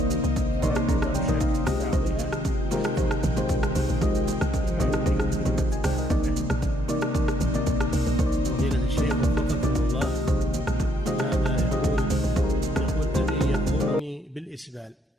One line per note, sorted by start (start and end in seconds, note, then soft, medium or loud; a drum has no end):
0.00 0.19 C2 loud
0.00 0.62 C3 loud
0.00 1.63 D#3 medium
0.00 0.62 A#3 medium
0.00 1.63 A#3 medium
0.00 6.06 C4 medium
0.00 1.69 D4 medium
0.00 0.56 D#4 medium
0.00 0.63 D#4 medium
0.00 1.63 D#4 loud
0.00 0.56 A#4 medium
0.00 1.68 C5 loud
0.00 0.57 D5 loud
0.00 0.48 D#5 loud
0.00 1.41 F5 loud
0.11 low bongo medium
0.11 shaker loud
0.24 0.58 C2 loud
0.24 shaker medium
0.36 kick medium
0.36 high bongo medium
0.36 shaker medium
0.62 0.85 A#1 loud
0.62 1.14 C3 medium
0.62 1.15 A#3 medium
0.62 0.86 D#4 medium
0.62 1.15 D#4 medium
0.62 0.87 A#4 medium
0.62 0.70 C#5 medium
0.62 0.87 D5 medium
0.62 0.87 C6 medium
0.62 low bongo medium
0.62 shaker medium
0.70 1.18 D5 loud
0.75 cross-stick loud
0.75 shaker medium
0.88 1.23 C2 medium
0.88 1.02 D#4 medium
0.88 1.02 A#4 medium
0.88 1.02 D5 loud
0.88 1.13 A#5 medium
0.88 kick loud
0.88 low conga medium
0.88 shaker medium
1.02 cross-stick medium
1.02 shaker soft
1.15 1.39 G5 medium
1.15 low conga medium
1.15 shaker loud
1.28 1.62 A#1 medium
1.28 1.65 C3 loud
1.28 1.67 A#3 medium
1.28 1.41 D#4 medium
1.28 1.67 D#4 medium
1.28 1.41 A#4 medium
1.28 1.41 D5 medium
1.28 1.66 D#5 loud
1.28 low bongo medium
1.28 shaker medium
1.40 1.65 F5 medium
1.40 kick medium
1.40 high bongo medium
1.40 shaker medium
1.55 shaker medium
1.66 1.90 C2 loud
1.66 2.50 C3 loud
1.66 6.06 D#3 medium
1.66 2.50 G#3 medium
1.66 6.06 G#3 medium
1.66 1.80 D#4 medium
1.66 2.51 F4 medium
1.66 1.81 G4 medium
1.66 2.51 G4 medium
1.66 1.81 G#4 medium
1.66 1.81 C5 medium
1.66 2.51 D#5 loud
1.66 6.06 G5 medium
1.66 cross-stick loud
1.66 open hi-hat medium
1.66 shaker loud
1.80 shaker medium
1.93 2.34 C2 loud
1.93 2.65 D#4 medium
1.93 2.65 G4 medium
1.93 2.65 G#4 medium
1.93 2.65 C5 loud
1.93 kick loud
1.93 low conga medium
1.93 shaker medium
2.06 shaker medium
2.19 low bongo medium
2.19 shaker loud
2.33 2.66 A#1 medium
2.33 cross-stick medium
2.33 shaker medium
2.45 kick medium
2.45 high bongo medium
2.45 shaker medium
2.70 3.23 C3 loud
2.70 3.23 G#3 medium
2.70 2.95 D#4 medium
2.70 3.23 F4 medium
2.70 2.95 G4 medium
2.70 3.24 G4 medium
2.70 2.95 G#4 medium
2.70 3.24 A#4 loud
2.70 2.95 C5 medium
2.70 low bongo medium
2.70 shaker loud
2.84 cross-stick loud
2.84 shaker medium
2.97 3.11 D#4 medium
2.97 3.11 G4 medium
2.97 3.11 G#4 medium
2.97 3.11 C5 loud
2.97 kick loud
2.97 low conga medium
2.97 shaker medium
3.11 cross-stick loud
3.11 shaker soft
3.23 3.46 A#1 loud
3.23 low conga medium
3.23 shaker loud
3.36 3.89 C3 loud
3.36 3.89 G#3 medium
3.36 3.50 D#4 medium
3.36 3.89 F4 medium
3.36 3.50 G4 medium
3.36 3.89 G4 medium
3.36 3.50 G#4 medium
3.36 3.50 C5 medium
3.36 3.90 C5 loud
3.36 low bongo medium
3.36 shaker medium
3.49 3.72 A#1 loud
3.49 kick medium
3.49 high bongo medium
3.49 shaker medium
3.63 cross-stick loud
3.63 shaker medium
3.75 3.87 C2 medium
3.75 3.89 D#4 medium
3.75 3.89 G4 medium
3.75 3.89 G#4 medium
3.75 3.89 C5 medium
3.75 open hi-hat medium
3.75 shaker loud
3.89 4.03 A#1 medium
3.89 shaker medium
4.01 4.36 C2 loud
4.01 4.64 C3 medium
4.01 4.65 G#3 medium
4.01 4.74 D#4 medium
4.01 4.65 F4 medium
4.01 4.74 G4 medium
4.01 4.65 G4 medium
4.01 4.74 G#4 medium
4.01 4.74 C5 loud
4.01 4.65 D#5 loud
4.01 kick loud
4.01 low conga medium
4.01 shaker medium
4.15 shaker medium
4.28 low bongo medium
4.28 shaker loud
4.41 4.75 C2 loud
4.41 cross-stick medium
4.41 shaker medium
4.54 kick medium
4.54 high bongo medium
4.54 shaker medium
4.67 shaker medium
4.79 5.03 A#1 medium
4.79 5.32 C3 medium
4.79 5.32 G#3 medium
4.79 5.04 D#4 medium
4.79 5.32 F4 medium
4.79 5.04 G4 medium
4.79 5.32 G4 medium
4.79 5.04 G#4 medium
4.79 5.04 C5 medium
4.79 5.33 D#5 loud
4.79 low bongo medium
4.79 shaker medium
4.93 cross-stick loud
4.93 shaker medium
5.06 5.41 C2 loud
5.06 5.20 D#4 medium
5.06 5.20 G4 medium
5.06 5.20 G#4 medium
5.06 5.20 C5 loud
5.06 kick loud
5.06 low conga medium
5.06 shaker medium
5.20 cross-stick medium
5.20 shaker soft
5.32 low conga medium
5.32 shaker loud
5.45 5.79 A#1 medium
5.45 5.58 D#4 medium
5.45 5.58 G4 medium
5.45 5.58 G#4 medium
5.45 5.58 C5 medium
5.45 low bongo medium
5.45 shaker medium
5.58 kick medium
5.58 high bongo medium
5.58 shaker medium
5.72 5.84 D#5 medium
5.72 5.84 G#5 medium
5.72 shaker medium
5.84 6.07 C2 loud
5.84 5.98 D#4 medium
5.84 5.98 G4 medium
5.84 5.98 G#4 medium
5.84 5.98 C5 medium
5.84 5.98 D5 medium
5.84 5.97 G5 medium
5.84 cross-stick loud
5.84 open hi-hat medium
5.84 shaker loud
5.98 6.23 A#4 medium
5.98 6.23 D#5 medium
5.98 shaker medium
6.10 6.45 C2 loud
6.10 6.73 C3 medium
6.10 9.98 D#3 medium
6.10 6.73 A#3 medium
6.10 9.98 A#3 medium
6.10 9.98 C4 medium
6.10 6.82 D#4 loud
6.10 9.98 D#4 medium
6.10 6.74 D#4 medium
6.10 6.83 A#4 medium
6.10 6.83 D5 loud
6.10 6.74 D5 loud
6.10 kick loud
6.10 low conga medium
6.10 shaker medium
6.24 shaker medium
6.37 low bongo medium
6.37 shaker loud
6.50 6.84 A#1 loud
6.50 cross-stick medium
6.50 shaker medium
6.62 kick medium
6.62 high bongo medium
6.62 shaker medium
6.88 7.40 C3 medium
6.88 7.41 A#3 medium
6.88 7.12 D#4 medium
6.88 7.41 D#4 medium
6.88 7.13 A#4 medium
6.88 7.13 D5 medium
6.88 7.41 D5 loud
6.88 low bongo medium
6.88 shaker loud
7.01 cross-stick loud
7.01 shaker medium
7.14 7.28 D#4 medium
7.14 7.28 A#4 medium
7.14 7.29 D5 loud
7.14 kick loud
7.14 low conga medium
7.14 shaker medium
7.28 cross-stick loud
7.28 shaker soft
7.41 7.63 A#1 medium
7.41 low conga medium
7.41 shaker loud
7.54 8.06 C3 medium
7.54 8.06 A#3 medium
7.54 7.67 D#4 medium
7.54 8.07 D#4 medium
7.54 7.67 A#4 medium
7.54 7.67 D5 medium
7.54 8.07 D5 loud
7.54 low bongo medium
7.54 shaker medium
7.67 7.90 A#1 medium
7.67 kick loud
7.67 high bongo medium
7.67 shaker medium
7.80 cross-stick loud
7.80 shaker medium
7.93 8.05 C2 medium
7.93 8.07 D#4 medium
7.93 8.07 A#4 medium
7.93 8.07 D5 medium
7.93 open hi-hat medium
7.93 shaker loud
8.06 8.17 A#1 medium
8.06 shaker medium
8.18 8.54 C2 loud
8.18 8.82 C3 medium
8.18 8.82 A#3 medium
8.18 8.91 D#4 loud
8.18 8.82 D#4 medium
8.18 8.91 A#4 medium
8.18 8.26 C5 medium
8.18 8.91 D5 loud
8.18 kick loud
8.18 low conga medium
8.18 shaker medium
8.26 8.86 D5 loud
8.32 shaker medium
8.45 low bongo medium
8.45 shaker loud
8.59 8.92 C2 medium
8.59 shaker medium
8.71 kick medium
8.71 high bongo medium
8.71 shaker medium
8.97 9.20 A#1 loud
8.97 9.49 C3 medium
8.97 9.49 A#3 medium
8.97 9.21 D#4 medium
8.97 9.50 D#4 medium
8.97 9.21 A#4 medium
8.97 9.21 D5 medium
8.97 9.50 D5 loud
8.97 low bongo medium
8.97 shaker medium
9.10 cross-stick loud
9.10 shaker medium
9.23 9.58 C2 medium
9.23 9.37 D#4 loud
9.23 9.37 A#4 medium
9.23 9.37 D5 loud
9.23 kick loud
9.23 low conga medium
9.23 shaker medium
9.37 cross-stick loud
9.37 shaker soft
9.49 low conga medium
9.49 shaker loud
9.62 9.97 A#1 medium
9.62 10.00 C3 medium
9.62 10.02 A#3 medium
9.62 9.76 D#4 medium
9.62 10.02 D#4 medium
9.62 9.76 A#4 medium
9.62 9.76 D5 medium
9.62 10.02 D5 loud
9.62 low bongo medium
9.62 shaker medium
9.75 kick medium
9.75 high bongo medium
9.75 shaker medium
9.89 shaker medium
10.01 10.24 C2 loud
10.01 10.85 C3 loud
10.01 13.99 D#3 medium
10.01 10.85 G#3 medium
10.01 13.99 G#3 medium
10.01 13.99 C4 medium
10.01 10.15 D#4 medium
10.01 10.85 F4 medium
10.01 10.15 G4 medium
10.01 10.86 G4 medium
10.01 10.15 G#4 medium
10.01 10.16 C5 medium
10.01 10.86 D#5 loud
10.01 12.08 G5 medium
10.01 cross-stick loud
10.01 open hi-hat medium
10.01 shaker loud
10.15 shaker medium
10.27 10.62 C2 loud
10.27 11.00 D#4 medium
10.27 11.00 G4 medium
10.27 11.00 G#4 medium
10.27 11.00 C5 loud
10.27 kick loud
10.27 low conga medium
10.27 shaker medium
10.41 shaker medium
10.54 low bongo medium
10.54 shaker loud
10.67 11.01 A#1 medium
10.67 cross-stick medium
10.67 shaker medium
10.80 kick medium
10.80 high bongo medium
10.80 shaker medium
11.05 11.58 C3 medium
11.05 11.58 G#3 medium
11.05 11.30 D#4 medium
11.05 11.58 F4 medium
11.05 11.30 G4 medium
11.05 11.58 G4 medium
11.05 11.30 G#4 medium
11.05 11.30 C5 medium
11.05 11.59 D#5 loud
11.05 low bongo medium
11.05 shaker loud
11.19 cross-stick loud
11.19 shaker medium
11.32 11.46 D#4 loud
11.32 11.46 G4 medium
11.32 11.46 G#4 medium
11.32 11.46 C5 loud
11.32 kick loud
11.32 low conga medium
11.32 shaker medium
11.46 cross-stick loud
11.46 shaker soft
11.58 11.81 A#1 medium
11.58 low conga medium
11.58 shaker loud
11.71 12.24 C3 loud
11.71 12.24 G#3 medium
11.71 11.84 D#4 medium
11.71 12.24 F4 medium
11.71 11.84 G4 medium
11.71 12.24 G4 medium
11.71 11.85 G#4 medium
11.71 11.85 C5 medium
11.71 12.24 D#5 loud
11.71 low bongo medium
11.71 shaker medium
11.84 12.07 A#1 medium
11.84 kick medium
11.84 high bongo medium
11.84 shaker medium
11.98 cross-stick loud
11.98 shaker medium
12.10 12.22 C2 medium
12.10 12.24 D#4 medium
12.10 13.99 F4 medium
12.10 12.24 G4 medium
12.10 12.24 G#4 medium
12.10 12.24 C5 medium
12.10 open hi-hat medium
12.10 shaker loud
12.24 12.35 A#1 medium
12.24 shaker medium
12.36 12.71 C2 loud
12.36 12.99 C3 medium
12.36 12.99 G#3 medium
12.36 13.08 D#4 medium
12.36 12.99 F4 medium
12.36 13.09 G4 medium
12.36 13.00 G4 medium
12.36 13.09 G#4 medium
12.36 12.43 G#4 medium
12.36 13.09 C5 loud
12.36 kick loud
12.36 low conga medium
12.36 shaker medium
12.44 13.03 A#4 loud
12.50 shaker medium
12.63 low bongo medium
12.63 shaker loud
12.76 13.10 C2 loud
12.76 cross-stick loud
12.76 low bongo medium
12.76 shaker medium
12.88 kick medium
12.88 high bongo medium
12.88 shaker medium
13.02 shaker medium
13.14 13.37 C2 medium
13.14 13.66 C3 medium
13.14 13.67 G#3 medium
13.14 13.39 D#4 medium
13.14 13.67 F4 medium
13.14 13.39 G4 medium
13.14 13.67 G4 medium
13.14 13.39 G#4 medium
13.14 13.39 C5 medium
13.14 13.67 C5 loud
13.14 low bongo medium
13.14 shaker loud
13.27 cross-stick loud
13.27 shaker medium
13.40 13.53 C3 loud
13.40 13.54 D#4 loud
13.40 13.54 G4 medium
13.40 13.55 G#4 medium
13.40 13.55 C5 loud
13.40 kick loud
13.40 low conga medium
13.40 shaker medium
13.54 cross-stick medium
13.54 shaker soft
13.67 13.79 C2 medium
13.67 low conga medium
13.67 shaker loud
13.80 13.99 C3 medium
13.80 13.99 G#3 medium
13.80 13.93 D#4 medium
13.80 13.99 F4 medium
13.80 13.93 G4 medium
13.80 13.99 G4 medium
13.80 13.93 G#4 medium
13.80 13.93 C5 medium
13.80 13.87 D5 medium
13.80 low bongo medium
13.80 shaker medium
13.88 13.99 D#5 loud
13.94 13.99 A#4 loud